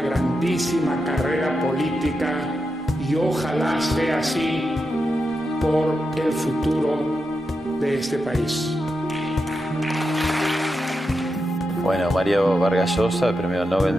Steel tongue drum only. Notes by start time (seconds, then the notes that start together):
Already playing: A#3 G4
0.15 F3
0.49 C4
0.82 C4 F4
1.51 C4
2.19 C4 D#4
2.89 D#3
3.22 A#3
3.57 A#3
3.90 G4
4.58 D#4
4.93 A#3 G4
5.62 D#3
5.95 D#4
6.29 A#3 G4
6.98 D#4
7.65 A#3 G4
8.34 D#3 D#4
8.67 D#3
9.03 F4
9.71 D#3 D#4
10.41 G4
11.07 F3 C4
11.42 F3
11.77 F4
12.45 F3 C4
13.14 F4
13.81 D#3 D#4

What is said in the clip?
grandísima carrera política y ojalá sea así por el futuro de este país. Bueno, Mario Vargas Llosa, premio Nobel